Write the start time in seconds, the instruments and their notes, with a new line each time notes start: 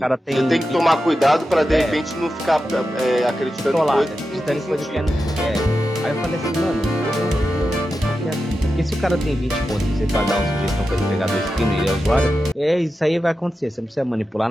0.30 grand piano A#2 F3 D4 A4, hollow-body jazz guitar A#2 A3 D4 F4, trumpet section A4 A#4 D5 F5, ride
0.35 grand piano C5
0.61 hollow-body jazz guitar A#2 A3 D4 F4, hi-hat pedal, ride
0.80 trumpet section A#4 C5 D5, ride
0.91 hollow-body jazz guitar A#2 A3 D4 F4, ride
1.21 hollow-body jazz guitar A#2 A3 D4 F4, cross-stick, hi-hat pedal, ride
1.40 ride
1.46 grand piano E2 E3
1.50 hollow-body jazz guitar E3 A#3 D4 G4, grand piano G3 D4, trumpet section G4 A#4 D5 E5, ride
1.57 grand piano A#4
1.70 kick
1.80 hollow-body jazz guitar E3 A#3 D4 G4, hi-hat pedal, ride
1.99 trumpet section A#4 C5 D5
2.10 hollow-body jazz guitar E3 A#3 D4 G4, ride
2.26 grand piano C6
2.33 grand piano A#5
2.39 hollow-body jazz guitar E3 A#3 D4 G4, grand piano G5, cross-stick, hi-hat pedal, ride
2.48 grand piano E5
2.56 grand piano D5, ride
2.64 grand piano A2 E3 C5
2.69 hollow-body jazz guitar A2 G3 C#4 E4, grand piano G3 C#4, trumpet section G4 A4 C#5 E5, ride
2.75 grand piano A4
2.98 hollow-body jazz guitar A2 G3 C#4 E4, hi-hat pedal, ride
3.18 ride
3.28 hollow-body jazz guitar A2 G3 C#4 E4, ride
3.58 hollow-body jazz guitar A2 G3 C#4 E4, cross-stick, hi-hat pedal, ride
3.77 ride
3.86 grand piano D#2 D#3 G3 C#4, hollow-body jazz guitar D#3 A#3 C#4, trumpet section G4 A#4 C#5 D#5, ride
3.91 grand piano F4, hollow-body jazz guitar G4
4.07 ride
4.18 hollow-body jazz guitar D#3 A#3 C#4 G4, hi-hat pedal, ride
4.37 grand piano D#3 C5, trumpet section C5 D#5
4.48 hollow-body jazz guitar D#3 A#3 C#4 G4, ride
4.68 grand piano C#5
4.77 hollow-body jazz guitar D#3 A#3 C#4 G4, grand piano C5, hi-hat pedal
4.87 grand piano A#4
4.96 grand piano G4, floor tom
5.06 upright bass D2, hollow-body jazz guitar D3 A3 C4 F4, grand piano F3 A3 C4 E4, kick, crash
5.18 snare
5.27 snare
5.36 hollow-body jazz guitar D3 A3 C4 F4, saxophone section A3 D4 F4 C5, hi-hat pedal, ride
5.54 grand piano F3 A3 C4 G4, saxophone section F3 C4 D4 A4, snare, ride
5.66 upright bass A2, hollow-body jazz guitar D3 A3 C4 F4
5.95 hollow-body jazz guitar D3 A3 C4 F4, cross-stick, hi-hat pedal, ride
6.15 saxophone section A3 C4 D4 F4
6.24 upright bass F2, hollow-body jazz guitar D3 A3 C4 F4, saxophone section E3 A3 C4 G4, ride
6.43 grand piano F3 A3 C4 E4, saxophone section A3 C4 D4 F4
6.54 hollow-body jazz guitar D3 A3 C4 F4, saxophone section A3 C4 D4 E4, hi-hat pedal, ride
6.72 muted upright bass stroke
6.82 upright bass A2, hollow-body jazz guitar D3 A3 C4 F4, grand piano F3 A3 C4 D4, saxophone section A3 C4 D4 F4, ride
7.02 saxophone section E3 A3 C4 G4, trumpet section F4 A4 C5 D5
7.13 hollow-body jazz guitar D3 A3 C4 F4, saxophone section F3 C4 D4 A4, cross-stick, hi-hat pedal, ride
7.31 saxophone section F3 C4 D4 A4, kick, ride
7.42 upright bass F2, hollow-body jazz guitar D3 A3 C4 F4
7.61 grand piano F3 A3 C4 E4, kick
7.72 hollow-body jazz guitar D3 A3 C4 F4, trumpet section F4 A4 C5 D5, hi-hat pedal, ride
7.91 snare, ride
8.02 upright bass A2, hollow-body jazz guitar D3 A3 C4 F4, trumpet section F4 A4 C5 D5, ride
8.20 grand piano F3 A3 C4 F4
8.32 hollow-body jazz guitar D3 A3 C4 F4, cross-stick, hi-hat pedal, ride
8.50 upright bass D#2, ride
8.61 upright bass D2, hollow-body jazz guitar D3 A3 C4, grand piano F3 A3 C4 E4, ride
8.65 hollow-body jazz guitar F4
8.92 hollow-body jazz guitar D3 A3 C4 F4, hi-hat pedal, ride
9.09 grand piano F3 A3 C4 D4, ride
9.20 upright bass A1, hollow-body jazz guitar D3 A3 C4 F4, ride
9.50 hollow-body jazz guitar D3 A3 C4 F4, trumpet section F4 A4 C5 D5, cross-stick, hi-hat pedal, ride
9.59 upright bass C2
9.69 upright bass A1, snare, ride
9.78 upright bass G1, hollow-body jazz guitar G2 F3 A#3 D4, grand piano A3 A#3 D4 F4, ride
10.09 hollow-body jazz guitar G2 F3 A#3 D4, saxophone section D4, hi-hat pedal, ride
10.13 saxophone section A3 F4 C5
10.27 saxophone section G3 D4 F4 A#4, trumpet section F4 G4 A#4 D5, muted upright bass stroke, snare, ride
10.38 upright bass D2, hollow-body jazz guitar G2 F3 A#3
10.42 hollow-body jazz guitar D4
10.68 upright bass A1, hollow-body jazz guitar G2 F3 A#3, cross-stick, hi-hat pedal, ride
10.72 hollow-body jazz guitar D4
10.87 saxophone section G3 A#3 D4 F4, ride
10.97 upright bass G2, hollow-body jazz guitar G2, saxophone section F3 A#3 D4 G4, grand piano A#3 D4 F4 A4, ride
11.01 hollow-body jazz guitar F3 A#3 D4
11.18 saxophone section G3 A#3 D4 F4
11.28 hollow-body jazz guitar G2 F3 A#3 D4, saxophone section G3 A#3 D4 E4, trumpet section F4 G4 A#4 D5, hi-hat pedal, ride
11.45 muted upright bass stroke, ride
11.56 upright bass D2, hollow-body jazz guitar G2 F3, saxophone section D4, ride
11.60 saxophone section G3 A#3 F4, hollow-body jazz guitar A#3 D4
11.78 saxophone section G3 A#3 D4 F4
11.87 hollow-body jazz guitar G2 F3 A#3 D4, saxophone section F3 A#3 D4 G4, cross-stick, hi-hat pedal, ride
12.05 saxophone section F3 C4 D4 A4, kick, ride
12.15 upright bass D2, hollow-body jazz guitar D3 A3 C4 F4, grand piano A3 C4 E4 F4, trumpet section F4 A4 C5 D5
12.45 hollow-body jazz guitar D3 A3 C4 F4, hi-hat pedal, ride